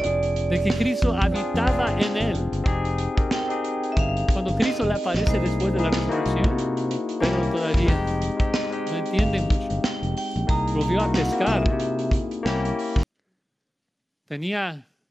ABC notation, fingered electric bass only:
X:1
M:4/4
L:1/16
Q:"Swing 16ths" 1/4=92
K:Fdor
V:1 name="Fingered electric bass" clef=bass
F,,,4- F,,, z F,, F,, z F,, F,,, G,,, z A,,, F,,, G,,, | F,,,3 z4 z G,,,2 z G,,, z F,,, z B,,, | C,,4- C,, z C,, C,4 z C,,2 z G,,, | F,,,3 z4 z G,,,2 z G,,, z F,,, z B,,, |
C,,4- C,, z C,, C,4 z C,,2 z G,,, |]